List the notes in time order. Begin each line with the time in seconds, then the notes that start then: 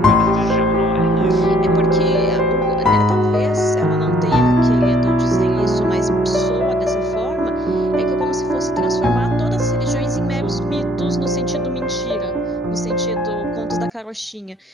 0.03 A1 A2 C6
0.27 G4
0.50 C5
0.74 G4
0.98 E3
1.21 F#3
1.44 G4
1.67 E3
1.90 C5
2.15 D5
2.39 C5
2.62 G5
2.86 G#2 B5
3.10 F#4
3.34 D#5
3.57 F#4
3.82 D#3
4.07 F3
4.31 B1 B2 A5
4.57 E4
4.82 D5
5.07 E4
5.31 F#3
5.57 G#3
5.84 E4
6.10 F#3
6.34 D5
6.61 E5
6.86 D5
7.13 E5
7.38 D4 E4
7.67 F#3
7.94 D4 D5
8.21 A5
8.49 D4 E4
8.77 F#3 A5
9.03 A#1 A#2 G#5
9.31 D4
9.60 C5
9.87 D4
10.15 F3
10.42 G3
10.70 D4
10.99 F3
11.25 C5
11.54 D5
11.82 C5
12.10 D5
12.35 D4
12.64 F3
12.90 C5
13.16 G#5
13.44 D4
13.70 F3 G#5